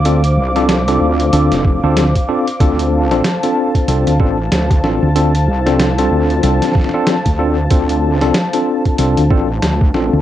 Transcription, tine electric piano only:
X:1
M:4/4
L:1/16
Q:"Swing 16ths" 1/4=94
K:Dm
V:1 name="Tine electric piano"
[CDFA] z2 [CDFA] z [CDFA]3 [CDFA]3 [CDFA] z2 [CDFA] z | [CDFA]3 [CDFA] z [CDFA]3 [CDFA] z [CDFA] z3 [CDFA] z | [CDFA] z2 [CDFA] z [CDFA]3 [CDFA]3 [CDFA] z2 [CDFA] z | [CDFA]3 [CDFA] z [CDFA]3 [CDFA] z [CDFA] z3 [CDFA] z |]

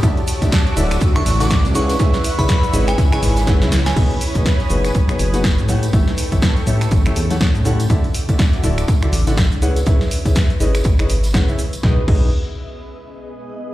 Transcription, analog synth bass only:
X:1
M:4/4
L:1/16
Q:"Swing 16ths" 1/4=122
K:C#dor
V:1 name="Analog synth bass" clef=bass
=D,, z2 D,, z2 =D,,,2 D,,2 =A,,,3 C,,3 | C,, z2 C,, z2 G,,,2 C,,2 G,,,3 C,,3 | B,,, z2 B,,, z2 F,,,2 B,,,2 F,,,3 =A,,3 | =A,,, z2 A,,, z2 =A,,2 A,,,2 E,,3 A,,3 |
=D,, z2 D,, z2 =D,,,2 D,,2 =A,,,3 C,,3 | C,, z2 C,, z2 G,,,2 G,,,2 G,,,3 C,, z2 | B,,, z B,,,2 z12 |]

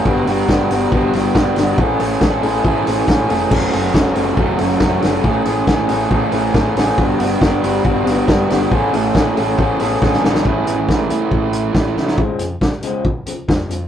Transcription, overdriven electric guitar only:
X:1
M:4/4
L:1/8
Q:1/4=138
K:A
V:1 name="Overdriven electric guitar"
[=G,,D,=G,B,D=G] [G,,D,G,B,DG] [G,,D,G,B,DG] [G,,D,G,B,DG] [G,,D,G,B,DG] [G,,D,G,B,DG] [G,,D,G,B,DG] [G,,D,G,B,DG] | [A,,E,A,CA] [A,,E,A,CA] [A,,E,A,CA] [A,,E,A,CA] [A,,E,A,CA] [A,,E,A,CA] [A,,E,A,CA] [A,,E,A,CA] | [F,,C,F,A,CA] [F,,C,F,A,CA] [F,,C,F,A,CA] [F,,C,F,A,CA] [F,,C,F,A,CA] [F,,C,F,A,CA] [F,,C,F,A,CA] [F,,C,F,A,CA] | [A,,E,A,CA] [A,,E,A,CA] [A,,E,A,CA] [A,,E,A,CA] [A,,E,A,CA] [A,,E,A,CA] [A,,E,A,CA] [A,,E,A,CA] |
[=G,,D,=G,B,D=G] [G,,D,G,B,DG] [G,,D,G,B,DG] [G,,D,G,B,DG] [G,,D,G,B,DG] [G,,D,G,B,DG] [G,,D,G,B,DG] [G,,D,G,B,DG] | [A,,E,A,CA] [A,,E,A,CA] [A,,E,A,CA] [A,,E,A,CA] [A,,E,A,CA] [A,,E,A,CA] [A,,E,A,CA] [A,,E,A,CA] | [A,,E,A,CE]3 [A,,E,A,CE]3 [A,,E,A,CE]2 | z8 |]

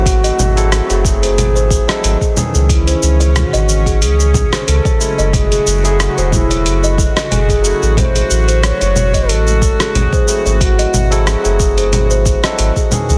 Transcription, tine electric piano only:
X:1
M:4/4
L:1/16
Q:"Swing 16ths" 1/4=91
K:none
V:1 name="Tine electric piano"
[^F,A,^B,E]3 [F,B,EA]2 [F,A,B,E]6 [F,B,EA]2 z [^D,E,^C^G]2- | [^D,E,^C^G]12- [D,E,CG]2 [^F,^G,A,E]2- | [^F,^G,A,E]3 [F,A,E^G]2 [F,A,EG]6 z3 [F,A,^CE]2- | [^F,A,^CE]12- [F,A,CE]2 [F,A,^B,E]2- |
[^F,A,^B,E]3 [F,B,EA]2 [F,A,B,E]6 [F,B,EA]2 z [^D,E,^C^G]2 |]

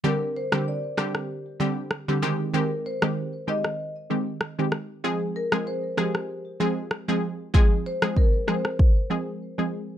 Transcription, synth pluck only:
X:1
M:4/4
L:1/16
Q:"Swing 16ths" 1/4=96
K:Cm
V:1 name="Synth pluck"
[D,G,CG] z2 [D,G,CG] z2 [D,G,CG] z3 [D,G,CG] z2 [D,G,CG] [E,A,CG]2 | [E,A,CG] z2 [E,A,CG] z2 [E,A,CG] z3 [E,A,CG] z2 [E,A,CG] z2 | [F,A,CA] z2 [F,A,CA] z2 [F,A,CA] z3 [F,A,CA] z2 [F,A,CA] z2 | [F,A,CA] z2 [F,A,CA] z2 [F,A,CA] z3 [F,A,CA] z2 [F,A,CA] z2 |]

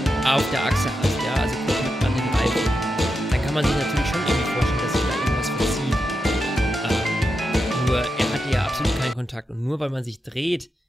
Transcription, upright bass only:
X:1
M:4/4
L:1/8
Q:1/4=184
K:D
V:1 name="Upright bass" clef=bass
D,, z A,, z G,, z F,, z | D,, z A,, z G,, z B,,, z | A,,, z E,, z D,, z F,,, z | G,,, z D,, z =C,, z B,,, z |
D,, z F,,, z G,,, z B,,, z | A,,, z E,, z D,, z C,, z | D,, z A,, z G,, z A,,, z |]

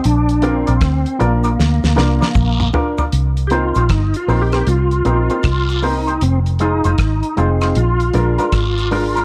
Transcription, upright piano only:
X:1
M:4/4
L:1/16
Q:"Swing 16ths" 1/4=78
K:Cm
V:1 name="Upright piano"
z2 [DFB] z3 [DFB] z3 [DFB] z3 [DFB] z | z2 [CEB] z3 [CEB] [CEB] z2 [CEB] [CEB] z2 [CEB] z | z2 [EFA] z3 [EFA] [EFA] z2 [DAB] [DAB] z2 [DAB] z |]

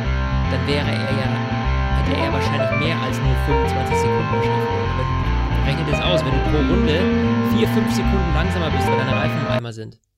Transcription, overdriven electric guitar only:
X:1
M:4/4
L:1/8
Q:"Swing" 1/4=150
K:F
V:1 name="Overdriven electric guitar" clef=bass
[C,G,]2 [C,A,] [C,A,] [C,G,]2 [C,A,] [C,A,] | [C,G,]2 [C,A,] [C,A,] [C,G,]2 [C,A,] [C,A,] | [C,G,]2 [C,A,] [C,A,] [C,G,]2 [C,A,] [C,A,] | [F,,C,]2 [F,,D,] [F,,D,] [F,,C,]2 [F,,D,] [F,,D,] |
[C,G,]2 [C,A,] [C,A,] [C,G,]2 [C,A,] [C,A,] | [C,G,]2 [C,A,] [C,A,] [C,G,]2 [C,A,] [C,A,] |]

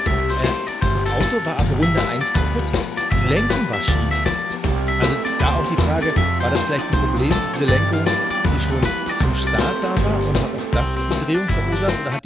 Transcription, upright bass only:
X:1
M:4/4
L:1/8
Q:"Swing" 1/4=157
K:C
V:1 name="Upright bass" clef=bass
C,,3 z G,,,3 z | G,,,3 z D,,3 z | G,,,3 z D,,3 z | C,,3 z D,, z E,, z |
F,,3 z C,,3 z | G,,3 z D,,3 z | C,,3 z G,,,3 z | C,,3 z G,,,3 z |]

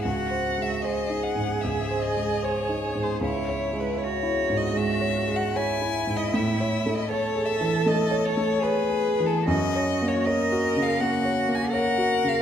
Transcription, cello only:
X:1
M:4/4
L:1/8
Q:1/4=77
K:Alyd
V:1 name="Cello"
F2 G6 | E2 F4 E2- | E2 A4 G2 | [K:Gblyd] G2 B2 G2 B2 |]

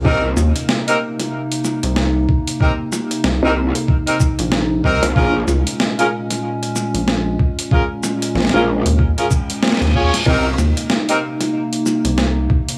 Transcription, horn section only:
X:1
M:4/4
L:1/16
Q:"Swing 16ths" 1/4=94
K:Cphr
V:1 name="Horn section"
[CEGB] z4 [CEGB] z8 z2 | [CEGB] z4 [CEGB] z3 [CEGB] z4 [CEGB] z | [DFAB] z4 [DFAB] z8 z2 | [DFAB] z4 [DFAB] z3 [DFAB] z4 [DFAd] z |
[CEGB] z4 [CEGB] z8 z2 |]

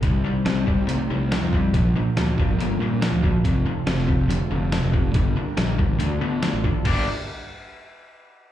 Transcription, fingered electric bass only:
X:1
M:4/4
L:1/16
Q:1/4=141
K:Gm
V:1 name="Fingered electric bass" clef=bass
C,,2 z2 C,,2 z C,,2 z C,,3 F,,3 | B,,,2 z2 D,,2 z G,,,3 B,,3 D,,2 z | F,,,2 z2 F,,,2 z F,,,2 z F,,,3 F,,,3 | G,,,2 z2 B,,,2 z A,,, D,,2 D,3 A,,,2 z |
G,,,2 z12 z2 |]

